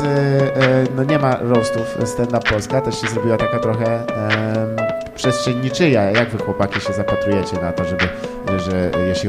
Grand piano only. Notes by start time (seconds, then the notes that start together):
Already playing: A4
0.17 C#5
0.40 C#5
0.85 B4
1.09 D5
1.55 C#5
2.01 B4
2.70 A4
3.17 B4
3.40 D5
3.63 B4
3.85 D5
4.08 D5
4.55 C#5
4.78 E5
5.24 D5
5.70 C#5
6.40 B4
6.85 C#5
7.08 C#5
7.31 A4
7.56 C#5
7.78 C#5
8.24 B4
8.47 D5
8.93 C#5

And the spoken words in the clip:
e, no nie ma roastów. Stand Up Polska też się zrobiła taka trochę przestrzeń niczyja. Jak wy chłopaki się zapatrujecie na to, żeby, że, że jeśli